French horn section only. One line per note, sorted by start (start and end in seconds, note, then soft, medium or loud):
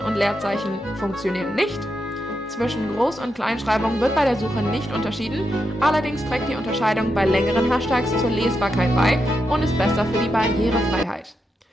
0.00 0.83 D#3 medium
0.00 0.81 C4 soft
0.83 2.60 E3 soft
0.83 2.60 C#4 medium
2.60 3.18 D#3 soft
2.60 3.19 C4 soft
3.48 5.19 E3 soft
3.48 5.19 C#4 medium
5.23 6.08 F#3 medium
5.23 6.08 C4 medium
6.10 8.70 G#3 medium
6.10 8.66 E4 medium
8.70 9.54 A3 medium
8.70 9.55 D#4 medium
9.56 11.03 G#3 medium
9.56 11.03 E4 medium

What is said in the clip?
und Leerzeichen funktionieren nicht. Zwischen Groß- und Kleinschreibung wird bei der Suche nicht unterschieden, allerdings trägt die Unterscheidung bei längeren Hashtags zur Lesbarkeit bei und ist besser für die Barrierefreiheit.